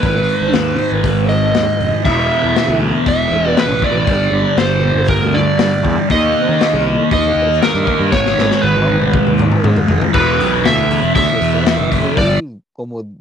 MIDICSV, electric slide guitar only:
0, 0, Header, 1, 2, 480
1, 0, Start_track
1, 0, Tempo, 505902
1, 28, Time_signature, 4, 2, 24, 8
1, 11775, End_track
2, 0, Start_track
2, 0, Title_t, "Electric slide guitar"
2, 0, Program_c, 0, 29
2, 0, Note_on_c, 0, 71, 84
2, 403, Note_off_c, 0, 71, 0
2, 403, Note_on_c, 0, 72, 84
2, 526, Note_off_c, 0, 72, 0
2, 526, Note_on_c, 0, 71, 84
2, 725, Note_off_c, 0, 71, 0
2, 725, Note_on_c, 0, 72, 84
2, 849, Note_off_c, 0, 72, 0
2, 849, Note_on_c, 0, 71, 84
2, 1223, Note_on_c, 0, 75, 72
2, 1440, Note_off_c, 0, 71, 0
2, 1944, Note_off_c, 0, 75, 0
2, 1948, Note_on_c, 0, 76, 97
2, 2631, Note_off_c, 0, 76, 0
2, 2924, Note_on_c, 0, 76, 93
2, 3403, Note_on_c, 0, 71, 82
2, 3410, Note_off_c, 0, 76, 0
2, 3642, Note_on_c, 0, 74, 89
2, 3643, Note_off_c, 0, 71, 0
2, 4348, Note_on_c, 0, 72, 86
2, 4376, Note_off_c, 0, 74, 0
2, 4794, Note_off_c, 0, 72, 0
2, 4832, Note_on_c, 0, 70, 83
2, 5069, Note_on_c, 0, 74, 86
2, 5077, Note_off_c, 0, 70, 0
2, 5796, Note_off_c, 0, 74, 0
2, 5800, Note_on_c, 0, 75, 100
2, 6715, Note_off_c, 0, 75, 0
2, 6766, Note_on_c, 0, 75, 94
2, 7203, Note_off_c, 0, 75, 0
2, 7237, Note_on_c, 0, 70, 78
2, 7704, Note_on_c, 0, 73, 90
2, 7726, Note_off_c, 0, 70, 0
2, 8176, Note_on_c, 0, 71, 76
2, 8199, Note_off_c, 0, 73, 0
2, 8863, Note_off_c, 0, 71, 0
2, 9624, Note_on_c, 0, 71, 93
2, 10111, Note_on_c, 0, 76, 99
2, 10119, Note_off_c, 0, 71, 0
2, 10571, Note_off_c, 0, 76, 0
2, 10583, Note_on_c, 0, 76, 96
2, 11506, Note_off_c, 0, 76, 0
2, 11554, Note_on_c, 0, 74, 97
2, 11775, Note_off_c, 0, 74, 0
2, 11775, End_track
0, 0, End_of_file